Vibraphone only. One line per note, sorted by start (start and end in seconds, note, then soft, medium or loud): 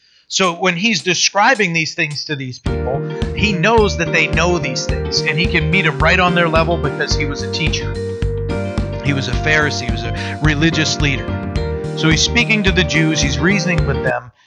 2.68 3.53 A#4 medium
3.53 3.77 D#5 medium
3.80 4.65 D5 medium
4.64 4.91 C5 medium
4.91 5.34 A#4 medium
5.35 5.75 A#4 medium
5.74 6.80 G4 medium
7.13 7.91 A#4 medium
7.96 8.52 A#4 medium
8.50 9.07 D5 medium
9.06 9.34 D#5 medium
9.33 10.96 F5 medium
11.57 12.42 A#4 medium
12.41 12.69 D#5 medium
12.69 13.47 D5 medium
13.52 13.80 C5 medium
13.80 14.10 A#4 medium